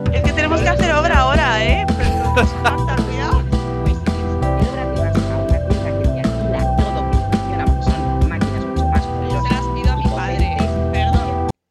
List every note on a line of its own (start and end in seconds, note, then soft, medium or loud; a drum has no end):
0.05 0.22 D#1 medium
0.05 0.26 D5 medium
0.05 mid tom medium
0.16 floor tom medium
0.24 0.55 E1 loud
0.24 4.36 E3 medium
0.24 0.63 B3 medium
0.24 4.37 B3 medium
0.24 0.63 E4 medium
0.24 0.63 G4 loud
0.24 4.36 G4 medium
0.24 0.41 E5 medium
0.24 kick loud
0.24 snare loud
0.24 crash loud
0.24 muted conga soft
0.59 1.06 B1 medium
0.59 1.16 D5 loud
0.59 snare soft
0.59 closed hi-hat medium
0.78 1.18 B3 medium
0.78 1.18 E4 medium
0.78 1.18 G4 medium
0.78 finger snap loud
0.78 snare loud
0.78 closed hi-hat medium
0.78 high conga medium
1.13 1.31 C2 medium
1.13 1.33 E5 medium
1.13 kick medium
1.13 closed hi-hat medium
1.13 muted conga medium
1.33 1.69 B1 medium
1.33 1.72 B3 medium
1.33 1.72 E4 medium
1.33 1.72 G4 medium
1.33 kick loud
1.33 snare loud
1.33 closed hi-hat medium
1.68 1.90 E2 loud
1.68 2.26 G5 loud
1.68 kick medium
1.68 closed hi-hat medium
1.68 muted conga medium
1.88 2.18 E1 loud
1.88 2.27 B3 medium
1.88 2.27 E4 medium
1.88 2.27 A4 medium
1.88 finger snap loud
1.88 snare loud
1.88 closed hi-hat medium
1.88 high conga medium
2.06 high conga medium
2.24 2.41 D#1 medium
2.24 3.29 B5 loud
2.24 closed hi-hat medium
2.42 2.81 B3 medium
2.42 2.81 E4 medium
2.42 2.81 G4 loud
2.42 kick loud
2.42 snare loud
2.42 closed hi-hat medium
2.42 muted conga medium
2.78 3.24 B1 medium
2.78 closed hi-hat medium
2.97 3.36 B3 medium
2.97 3.36 E4 medium
2.97 3.36 A4 loud
2.97 finger snap loud
2.97 snare loud
2.97 closed hi-hat medium
2.97 high conga medium
3.31 3.50 C2 medium
3.31 kick medium
3.31 closed hi-hat medium
3.31 muted conga medium
3.52 3.87 B1 medium
3.52 3.91 B3 medium
3.52 3.91 E4 medium
3.52 3.91 G4 loud
3.52 kick medium
3.52 snare loud
3.52 closed hi-hat medium
3.86 4.04 E2 loud
3.86 kick loud
3.86 closed hi-hat medium
3.86 muted conga medium
3.86 low conga medium
4.06 4.36 E1 medium
4.06 4.41 B3 medium
4.06 4.41 E4 medium
4.06 4.41 G4 loud
4.06 finger snap loud
4.06 snare loud
4.06 closed hi-hat loud
4.06 high conga medium
4.23 high conga medium
4.41 4.97 C2 loud
4.41 11.51 E3 medium
4.41 8.92 C4 medium
4.41 5.04 C4 medium
4.41 5.04 E4 medium
4.41 11.51 G4 medium
4.41 5.04 G4 medium
4.41 4.98 D5 medium
4.41 closed hi-hat medium
4.60 kick loud
4.60 snare loud
4.60 closed hi-hat medium
4.60 muted conga soft
4.96 5.42 G1 medium
4.96 5.52 E5 loud
4.96 closed hi-hat medium
5.15 5.54 C4 medium
5.15 5.54 E4 medium
5.15 5.54 G4 medium
5.15 finger snap loud
5.15 snare loud
5.15 closed hi-hat medium
5.15 high conga medium
5.49 5.67 E1 medium
5.49 6.07 D5 medium
5.49 kick medium
5.49 closed hi-hat medium
5.49 muted conga medium
5.70 5.99 G1 medium
5.70 6.08 C4 medium
5.70 6.08 E4 medium
5.70 6.08 G4 medium
5.70 kick medium
5.70 snare loud
5.70 closed hi-hat medium
6.04 6.21 C3 loud
6.04 6.61 E5 medium
6.04 kick medium
6.04 closed hi-hat medium
6.04 muted conga medium
6.24 6.54 A#1 medium
6.24 6.62 C4 medium
6.24 6.62 E4 medium
6.24 6.62 A4 medium
6.24 finger snap loud
6.24 snare loud
6.24 closed hi-hat medium
6.24 high conga medium
6.41 high conga medium
6.59 6.76 B1 medium
6.59 8.19 G5 loud
6.59 closed hi-hat medium
6.78 7.17 C4 loud
6.78 7.17 E4 medium
6.78 7.17 G4 loud
6.78 kick loud
6.78 snare loud
6.78 closed hi-hat medium
6.78 muted conga soft
7.13 7.59 G1 medium
7.13 kick medium
7.13 snare soft
7.13 closed hi-hat medium
7.32 7.71 C4 loud
7.32 7.71 E4 medium
7.32 7.71 G4 loud
7.32 finger snap medium
7.32 snare loud
7.32 closed hi-hat medium
7.32 high conga medium
7.66 7.84 C2 medium
7.66 kick medium
7.66 closed hi-hat medium
7.66 muted conga medium
7.86 8.02 D2 medium
7.86 8.25 C4 medium
7.86 8.25 E4 medium
7.86 8.25 G4 medium
7.86 kick loud
7.86 snare loud
7.86 closed hi-hat medium
7.86 muted conga soft
8.05 8.19 C2 medium
8.21 kick loud
8.21 closed hi-hat medium
8.21 muted conga medium
8.21 low conga medium
8.32 8.40 G2 medium
8.41 8.56 G1 medium
8.41 8.80 C4 medium
8.41 8.80 E4 medium
8.41 8.80 G4 loud
8.41 finger snap loud
8.41 snare loud
8.41 closed hi-hat medium
8.41 high conga medium
8.58 high conga medium
8.76 8.98 D#2 medium
8.76 9.32 G5 loud
8.76 closed hi-hat medium
8.94 9.26 E1 loud
8.94 9.34 B3 loud
8.94 11.11 B3 medium
8.94 9.34 E4 medium
8.94 9.34 G4 loud
8.94 kick loud
8.94 snare loud
8.94 closed hi-hat medium
8.94 muted conga soft
9.30 9.77 B1 medium
9.30 9.81 B5 loud
9.30 closed hi-hat medium
9.50 9.89 B3 medium
9.50 9.89 E4 medium
9.50 9.89 G4 medium
9.50 finger snap medium
9.50 snare loud
9.50 closed hi-hat medium
9.50 high conga medium
9.84 10.02 C2 medium
9.84 10.05 A5 medium
9.84 kick medium
9.84 closed hi-hat medium
9.84 muted conga medium
10.04 10.39 B1 medium
10.04 10.43 B3 medium
10.04 10.43 E4 medium
10.04 10.43 G4 medium
10.04 10.31 G5 loud
10.04 kick loud
10.04 snare loud
10.04 closed hi-hat medium
10.04 muted conga soft
10.33 10.40 A5 medium
10.39 10.61 E2 loud
10.39 10.58 G5 medium
10.39 kick medium
10.39 closed hi-hat medium
10.39 muted conga medium
10.59 10.89 E1 loud
10.59 10.98 B3 medium
10.59 10.98 E4 medium
10.59 10.98 G4 medium
10.59 10.95 E5 medium
10.59 finger snap medium
10.59 snare loud
10.59 closed hi-hat loud
10.59 high conga medium
10.76 high conga medium
10.93 11.11 D#1 medium
10.93 11.44 G5 loud
10.93 closed hi-hat medium
11.13 11.51 A3 medium
11.13 11.51 B3 loud
11.13 11.51 E4 medium
11.13 11.51 G4 loud
11.13 kick loud
11.13 snare loud
11.13 closed hi-hat medium
11.13 muted conga soft
11.48 11.51 A5 loud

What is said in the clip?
es que tenemos no que hacer obra ahora, ¿eh? Marta, Pues si, cuidado. tienes, pues si tienes que hacer obra, te vas a una tienda que te alquila todo que funciona, porque son máquinas mucho más Yo poderosas. se las pido a mi padre. potentes. Perdón. Muy bien.